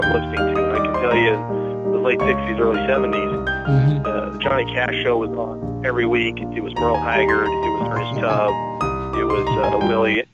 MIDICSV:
0, 0, Header, 1, 2, 480
1, 0, Start_track
1, 0, Key_signature, -3, "major"
1, 0, Tempo, 361446
1, 77, Time_signature, 3, 2, 24, 8
1, 4881, Tempo, 387097
1, 8721, Tempo, 343249
1, 11601, Tempo, 327690
1, 13531, End_track
2, 0, Start_track
2, 0, Title_t, "Grand piano"
2, 0, Program_c, 0, 0
2, 0, Control_c, 0, 64, 127
2, 28, Note_on_c, 0, 91, 98
2, 46, Note_on_c, 0, 79, 77
2, 58, Note_on_c, 0, 39, 69
2, 104, Control_c, 0, 64, 0
2, 310, Control_c, 0, 64, 127
2, 489, Note_on_c, 0, 89, 95
2, 493, Note_off_c, 0, 79, 0
2, 510, Note_on_c, 0, 77, 65
2, 515, Note_on_c, 0, 55, 46
2, 518, Note_off_c, 0, 91, 0
2, 519, Note_off_c, 0, 39, 0
2, 519, Note_on_c, 0, 63, 50
2, 522, Note_on_c, 0, 67, 55
2, 737, Note_on_c, 0, 87, 92
2, 749, Note_off_c, 0, 77, 0
2, 756, Note_off_c, 0, 89, 0
2, 759, Note_on_c, 0, 75, 69
2, 965, Note_off_c, 0, 55, 0
2, 967, Note_off_c, 0, 63, 0
2, 968, Note_off_c, 0, 67, 0
2, 998, Note_off_c, 0, 75, 0
2, 999, Note_on_c, 0, 86, 92
2, 1005, Note_off_c, 0, 87, 0
2, 1018, Note_on_c, 0, 74, 73
2, 1024, Note_on_c, 0, 55, 50
2, 1031, Note_on_c, 0, 63, 50
2, 1032, Note_on_c, 0, 67, 57
2, 1248, Note_off_c, 0, 74, 0
2, 1253, Note_on_c, 0, 84, 87
2, 1256, Note_off_c, 0, 86, 0
2, 1259, Note_on_c, 0, 72, 65
2, 1453, Note_off_c, 0, 55, 0
2, 1457, Note_off_c, 0, 63, 0
2, 1458, Note_off_c, 0, 67, 0
2, 1473, Note_on_c, 0, 82, 86
2, 1481, Note_off_c, 0, 72, 0
2, 1486, Note_on_c, 0, 70, 63
2, 1491, Note_on_c, 0, 46, 68
2, 1495, Note_off_c, 0, 84, 0
2, 1528, Control_c, 0, 64, 0
2, 1738, Control_c, 0, 64, 127
2, 1954, Note_off_c, 0, 46, 0
2, 1976, Note_on_c, 0, 55, 48
2, 1981, Note_on_c, 0, 63, 44
2, 1985, Note_on_c, 0, 67, 51
2, 2413, Note_off_c, 0, 55, 0
2, 2415, Note_off_c, 0, 63, 0
2, 2417, Note_off_c, 0, 67, 0
2, 2450, Note_on_c, 0, 55, 49
2, 2456, Note_on_c, 0, 63, 48
2, 2460, Note_on_c, 0, 67, 49
2, 2641, Note_off_c, 0, 70, 0
2, 2688, Note_off_c, 0, 82, 0
2, 2885, Note_off_c, 0, 55, 0
2, 2888, Note_off_c, 0, 63, 0
2, 2891, Note_off_c, 0, 67, 0
2, 2915, Note_on_c, 0, 85, 90
2, 2935, Note_on_c, 0, 37, 65
2, 2937, Note_on_c, 0, 73, 73
2, 2967, Control_c, 0, 64, 0
2, 3205, Control_c, 0, 64, 127
2, 3393, Note_off_c, 0, 37, 0
2, 3420, Note_on_c, 0, 55, 44
2, 3429, Note_on_c, 0, 63, 44
2, 3432, Note_on_c, 0, 70, 48
2, 3605, Note_off_c, 0, 73, 0
2, 3642, Note_on_c, 0, 89, 83
2, 3644, Note_off_c, 0, 85, 0
2, 3658, Note_on_c, 0, 77, 65
2, 3867, Note_off_c, 0, 55, 0
2, 3872, Note_off_c, 0, 63, 0
2, 3873, Note_off_c, 0, 70, 0
2, 3894, Note_off_c, 0, 77, 0
2, 3904, Note_off_c, 0, 89, 0
2, 3907, Note_on_c, 0, 87, 75
2, 3921, Note_on_c, 0, 75, 56
2, 3927, Note_on_c, 0, 55, 45
2, 3928, Note_on_c, 0, 63, 45
2, 3936, Note_on_c, 0, 70, 50
2, 4137, Note_off_c, 0, 87, 0
2, 4149, Note_off_c, 0, 75, 0
2, 4157, Note_on_c, 0, 87, 85
2, 4169, Note_on_c, 0, 75, 59
2, 4361, Note_off_c, 0, 55, 0
2, 4362, Note_off_c, 0, 63, 0
2, 4366, Note_off_c, 0, 70, 0
2, 4400, Note_on_c, 0, 36, 57
2, 4425, Control_c, 0, 64, 0
2, 4604, Note_on_c, 0, 91, 87
2, 4607, Note_off_c, 0, 75, 0
2, 4623, Note_on_c, 0, 79, 59
2, 4629, Control_c, 0, 64, 127
2, 4634, Note_off_c, 0, 87, 0
2, 4848, Note_on_c, 0, 89, 64
2, 4856, Note_off_c, 0, 79, 0
2, 4864, Note_off_c, 0, 91, 0
2, 4865, Note_off_c, 0, 36, 0
2, 4866, Note_on_c, 0, 77, 52
2, 4871, Note_on_c, 0, 56, 39
2, 4871, Note_on_c, 0, 63, 39
2, 4879, Note_on_c, 0, 68, 43
2, 5303, Note_off_c, 0, 56, 0
2, 5303, Note_off_c, 0, 63, 0
2, 5307, Note_off_c, 0, 68, 0
2, 5315, Note_off_c, 0, 77, 0
2, 5340, Note_off_c, 0, 89, 0
2, 5340, Note_on_c, 0, 87, 73
2, 5351, Note_on_c, 0, 75, 56
2, 5355, Note_on_c, 0, 56, 38
2, 5360, Note_on_c, 0, 63, 40
2, 5368, Note_on_c, 0, 68, 43
2, 5789, Note_off_c, 0, 56, 0
2, 5791, Note_off_c, 0, 63, 0
2, 5796, Note_off_c, 0, 68, 0
2, 5801, Note_off_c, 0, 75, 0
2, 5823, Note_on_c, 0, 82, 66
2, 5830, Note_off_c, 0, 87, 0
2, 5837, Note_on_c, 0, 70, 51
2, 5841, Note_on_c, 0, 34, 51
2, 5865, Control_c, 0, 64, 0
2, 6066, Control_c, 0, 64, 127
2, 6306, Note_off_c, 0, 34, 0
2, 6339, Note_on_c, 0, 58, 34
2, 6339, Note_on_c, 0, 63, 37
2, 6346, Note_on_c, 0, 67, 39
2, 6776, Note_off_c, 0, 58, 0
2, 6776, Note_off_c, 0, 63, 0
2, 6780, Note_off_c, 0, 67, 0
2, 6826, Note_on_c, 0, 63, 36
2, 6829, Note_on_c, 0, 58, 38
2, 6832, Note_on_c, 0, 67, 40
2, 7252, Note_off_c, 0, 63, 0
2, 7254, Note_off_c, 0, 58, 0
2, 7256, Note_off_c, 0, 67, 0
2, 7291, Note_on_c, 0, 34, 50
2, 7318, Control_c, 0, 64, 0
2, 7539, Control_c, 0, 64, 127
2, 7747, Note_off_c, 0, 34, 0
2, 7781, Note_on_c, 0, 58, 36
2, 7789, Note_on_c, 0, 62, 33
2, 7791, Note_on_c, 0, 65, 40
2, 8212, Note_off_c, 0, 58, 0
2, 8217, Note_off_c, 0, 62, 0
2, 8218, Note_off_c, 0, 65, 0
2, 8263, Note_on_c, 0, 58, 36
2, 8266, Note_on_c, 0, 62, 36
2, 8271, Note_on_c, 0, 65, 40
2, 8445, Note_off_c, 0, 70, 0
2, 8488, Note_off_c, 0, 82, 0
2, 8681, Note_off_c, 0, 58, 0
2, 8683, Note_off_c, 0, 62, 0
2, 8685, Note_off_c, 0, 65, 0
2, 8711, Note_on_c, 0, 82, 95
2, 8728, Note_on_c, 0, 39, 62
2, 8751, Control_c, 0, 64, 0
2, 8959, Note_off_c, 0, 82, 0
2, 8961, Note_on_c, 0, 80, 81
2, 8963, Control_c, 0, 64, 127
2, 9200, Note_off_c, 0, 39, 0
2, 9206, Note_on_c, 0, 82, 84
2, 9209, Note_off_c, 0, 80, 0
2, 9226, Note_on_c, 0, 55, 47
2, 9231, Note_on_c, 0, 63, 43
2, 9237, Note_on_c, 0, 67, 52
2, 9439, Note_on_c, 0, 84, 93
2, 9450, Note_off_c, 0, 82, 0
2, 9678, Note_on_c, 0, 82, 86
2, 9686, Note_off_c, 0, 84, 0
2, 9896, Note_off_c, 0, 82, 0
2, 9917, Note_on_c, 0, 82, 89
2, 10123, Note_off_c, 0, 55, 0
2, 10125, Note_off_c, 0, 63, 0
2, 10128, Note_off_c, 0, 67, 0
2, 10166, Note_on_c, 0, 46, 68
2, 10193, Control_c, 0, 64, 0
2, 10388, Note_on_c, 0, 84, 83
2, 10397, Note_off_c, 0, 82, 0
2, 10420, Control_c, 0, 64, 127
2, 10627, Note_off_c, 0, 46, 0
2, 10649, Note_on_c, 0, 55, 46
2, 10659, Note_on_c, 0, 63, 48
2, 10661, Note_on_c, 0, 67, 49
2, 10853, Note_on_c, 0, 80, 84
2, 10877, Note_off_c, 0, 84, 0
2, 11111, Note_on_c, 0, 82, 83
2, 11112, Note_off_c, 0, 80, 0
2, 11546, Note_off_c, 0, 55, 0
2, 11551, Note_off_c, 0, 63, 0
2, 11552, Note_off_c, 0, 67, 0
2, 11566, Note_on_c, 0, 87, 105
2, 11586, Note_on_c, 0, 36, 68
2, 11590, Note_off_c, 0, 82, 0
2, 11623, Control_c, 0, 64, 0
2, 11808, Control_c, 0, 64, 127
2, 12043, Note_on_c, 0, 86, 91
2, 12054, Note_off_c, 0, 36, 0
2, 12058, Note_off_c, 0, 87, 0
2, 12066, Note_on_c, 0, 55, 47
2, 12074, Note_on_c, 0, 67, 49
2, 12076, Note_on_c, 0, 63, 45
2, 12288, Note_on_c, 0, 84, 94
2, 12303, Note_off_c, 0, 86, 0
2, 12530, Note_on_c, 0, 82, 95
2, 12551, Note_off_c, 0, 84, 0
2, 12778, Note_on_c, 0, 80, 94
2, 12791, Note_off_c, 0, 82, 0
2, 12979, Note_off_c, 0, 55, 0
2, 12983, Note_off_c, 0, 67, 0
2, 12984, Note_off_c, 0, 63, 0
2, 13027, Note_off_c, 0, 80, 0
2, 13032, Note_on_c, 0, 79, 91
2, 13040, Note_on_c, 0, 43, 71
2, 13070, Control_c, 0, 64, 0
2, 13318, Control_c, 0, 64, 127
2, 13505, Note_off_c, 0, 43, 0
2, 13531, Note_off_c, 0, 79, 0
2, 13531, End_track
0, 0, End_of_file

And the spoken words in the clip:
up listening to, and I can tell you in the late '60s, early '70s, Mm-hmm. uh, Johnny Cash show was on every week. It was Merle Haggard, it was Ernest Tubb, it was uh, Willie